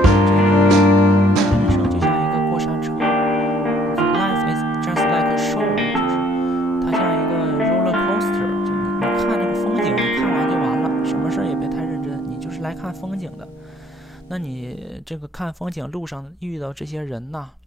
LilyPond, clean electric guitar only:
\new Staff \with { instrumentName = "Clean electric guitar" } { \time 3/4 \key c \minor \tempo 4 = 90 << { f'8 d'2~ d'8 | g'4. <bes d' g'>4 bes8 | f'16 g'4~ g'16 <bes d' g'>4 aes16 bes16 | a'4. <a ees' a'>4 a8 |
f'4. <bes d' f'>4 aes16 bes16 | <ees bes ees' g'>2.~ | <ees bes ees' g'>2. | } \\ { g,2 g,8 f,8 | ees,2. | ees,2. | f,2. |
g,2. | c2.~ | c2. | } >> }